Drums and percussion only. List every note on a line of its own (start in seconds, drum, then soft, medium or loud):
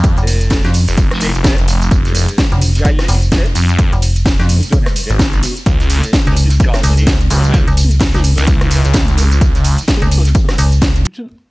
0.04 kick loud
0.04 closed hi-hat medium
0.04 ride medium
0.04 tambourine soft
0.16 closed hi-hat soft
0.16 ride soft
0.16 tambourine soft
0.27 open hi-hat loud
0.27 ride medium
0.27 tambourine medium
0.41 closed hi-hat medium
0.41 tambourine soft
0.50 kick loud
0.50 snare loud
0.50 closed hi-hat medium
0.50 ride medium
0.50 tambourine soft
0.65 snare soft
0.65 closed hi-hat soft
0.65 tambourine soft
0.73 open hi-hat medium
0.73 open hi-hat loud
0.73 ride medium
0.73 tambourine medium
0.88 closed hi-hat medium
0.88 tambourine soft
0.97 kick loud
0.97 closed hi-hat medium
0.97 ride medium
0.97 tambourine soft
1.11 cross-stick medium
1.11 closed hi-hat soft
1.11 tambourine soft
1.20 open hi-hat loud
1.20 ride medium
1.20 tambourine medium
1.35 closed hi-hat soft
1.35 ride soft
1.35 tambourine soft
1.44 kick loud
1.44 snare loud
1.44 closed hi-hat medium
1.44 ride medium
1.44 tambourine soft
1.58 closed hi-hat soft
1.58 tambourine soft
1.68 snare soft
1.68 open hi-hat loud
1.68 ride medium
1.68 tambourine medium
1.82 closed hi-hat soft
1.82 tambourine soft
1.91 kick loud
1.91 closed hi-hat medium
1.91 ride medium
1.91 tambourine soft
2.05 snare soft
2.05 closed hi-hat soft
2.05 tambourine soft
2.15 open hi-hat loud
2.15 ride medium
2.15 tambourine medium
2.29 closed hi-hat soft
2.29 tambourine soft
2.38 kick loud
2.38 snare loud
2.38 closed hi-hat medium
2.38 ride medium
2.38 tambourine soft
2.52 closed hi-hat soft
2.52 tambourine soft
2.62 open hi-hat loud
2.62 ride medium
2.62 tambourine medium
2.75 snare soft
2.75 closed hi-hat medium
2.75 tambourine soft
2.85 kick loud
2.85 closed hi-hat medium
2.85 ride medium
2.85 tambourine soft
2.99 cross-stick medium
2.99 snare soft
2.99 snare medium
2.99 closed hi-hat soft
2.99 tambourine soft
3.08 open hi-hat loud
3.08 ride medium
3.08 tambourine medium
3.22 closed hi-hat soft
3.22 tambourine soft
3.32 kick loud
3.32 snare loud
3.32 closed hi-hat medium
3.32 ride medium
3.32 tambourine soft
3.46 closed hi-hat soft
3.46 tambourine soft
3.55 open hi-hat loud
3.55 ride medium
3.55 tambourine medium
3.69 closed hi-hat soft
3.69 tambourine soft
3.79 kick loud
3.79 closed hi-hat medium
3.79 ride medium
3.79 tambourine soft
3.93 closed hi-hat soft
3.93 ride soft
3.93 tambourine soft
4.02 open hi-hat loud
4.02 ride medium
4.02 tambourine medium
4.16 closed hi-hat soft
4.16 tambourine soft
4.26 kick loud
4.26 snare loud
4.26 closed hi-hat medium
4.26 ride medium
4.26 tambourine soft
4.39 snare soft
4.39 closed hi-hat soft
4.39 tambourine soft
4.49 open hi-hat medium
4.49 open hi-hat loud
4.49 ride medium
4.49 tambourine medium
4.63 closed hi-hat medium
4.63 tambourine soft
4.73 kick loud
4.73 closed hi-hat medium
4.73 ride medium
4.73 tambourine soft
4.86 cross-stick medium
4.86 snare soft
4.86 closed hi-hat soft
4.86 tambourine soft
4.96 open hi-hat loud
4.96 ride medium
4.96 tambourine medium
5.10 closed hi-hat soft
5.10 tambourine soft
5.19 kick loud
5.19 snare loud
5.19 closed hi-hat medium
5.19 ride medium
5.19 tambourine soft
5.33 closed hi-hat soft
5.33 tambourine soft
5.43 snare soft
5.43 open hi-hat loud
5.43 ride medium
5.43 tambourine medium
5.57 closed hi-hat soft
5.57 tambourine soft
5.66 kick loud
5.66 closed hi-hat medium
5.66 ride medium
5.66 tambourine soft
5.80 snare soft
5.80 closed hi-hat soft
5.80 tambourine soft
5.90 open hi-hat loud
5.90 ride medium
5.90 tambourine medium
6.04 closed hi-hat medium
6.04 tambourine soft
6.13 kick loud
6.13 snare loud
6.13 closed hi-hat medium
6.13 ride medium
6.13 tambourine soft
6.27 closed hi-hat soft
6.27 tambourine soft
6.36 open hi-hat loud
6.36 ride medium
6.36 tambourine medium
6.49 snare soft
6.49 closed hi-hat medium
6.49 tambourine soft
6.60 kick loud
6.60 closed hi-hat medium
6.60 ride medium
6.60 tambourine soft
6.73 cross-stick medium
6.73 snare medium
6.73 snare soft
6.73 closed hi-hat soft
6.73 tambourine soft
6.83 open hi-hat loud
6.83 ride medium
6.83 tambourine medium
6.97 closed hi-hat soft
6.97 tambourine soft
7.07 kick loud
7.07 snare loud
7.07 closed hi-hat medium
7.07 ride medium
7.07 tambourine soft
7.21 closed hi-hat soft
7.21 tambourine soft
7.30 open hi-hat loud
7.30 ride medium
7.30 tambourine medium
7.44 closed hi-hat soft
7.44 tambourine soft
7.54 kick loud
7.54 closed hi-hat medium
7.54 ride medium
7.54 tambourine soft
7.67 closed hi-hat soft
7.67 ride soft
7.67 tambourine soft
7.77 open hi-hat loud
7.77 ride medium
7.77 tambourine medium
7.91 closed hi-hat medium
7.91 tambourine soft
8.00 kick loud
8.00 snare loud
8.00 closed hi-hat medium
8.00 ride medium
8.00 tambourine soft
8.14 snare soft
8.14 closed hi-hat soft
8.14 tambourine soft
8.24 open hi-hat loud
8.24 open hi-hat medium
8.24 ride medium
8.24 tambourine medium
8.38 closed hi-hat medium
8.38 tambourine soft
8.47 kick loud
8.47 closed hi-hat medium
8.47 ride medium
8.47 tambourine soft
8.61 cross-stick medium
8.61 closed hi-hat soft
8.61 tambourine soft
8.71 open hi-hat loud
8.71 ride medium
8.71 tambourine medium
8.85 closed hi-hat soft
8.85 ride soft
8.85 tambourine soft
8.93 kick loud
8.93 snare loud
8.93 closed hi-hat medium
8.93 ride medium
8.93 tambourine soft
9.08 closed hi-hat soft
9.08 tambourine soft
9.17 snare soft
9.17 open hi-hat loud
9.17 ride medium
9.17 tambourine medium
9.32 closed hi-hat soft
9.32 tambourine soft
9.41 kick loud
9.41 closed hi-hat medium
9.41 ride medium
9.41 tambourine soft
9.55 snare soft
9.55 closed hi-hat soft
9.55 tambourine soft
9.64 open hi-hat loud
9.64 ride medium
9.64 tambourine medium
9.78 closed hi-hat medium
9.78 tambourine soft
9.88 kick loud
9.88 snare loud
9.88 closed hi-hat medium
9.88 ride medium
9.88 tambourine soft
10.02 closed hi-hat soft
10.02 tambourine soft
10.11 open hi-hat loud
10.11 ride medium
10.11 tambourine medium
10.25 snare soft
10.25 closed hi-hat medium
10.25 tambourine soft
10.35 kick loud
10.35 closed hi-hat medium
10.35 ride loud
10.35 ride medium
10.35 tambourine soft
10.49 cross-stick medium
10.49 snare soft
10.49 snare medium
10.49 closed hi-hat soft
10.49 tambourine soft
10.58 open hi-hat loud
10.58 ride medium
10.58 tambourine medium
10.72 closed hi-hat soft
10.72 tambourine soft
10.81 kick loud
10.81 snare loud
10.81 closed hi-hat medium
10.81 ride medium
10.81 tambourine soft
10.96 closed hi-hat soft
10.96 tambourine soft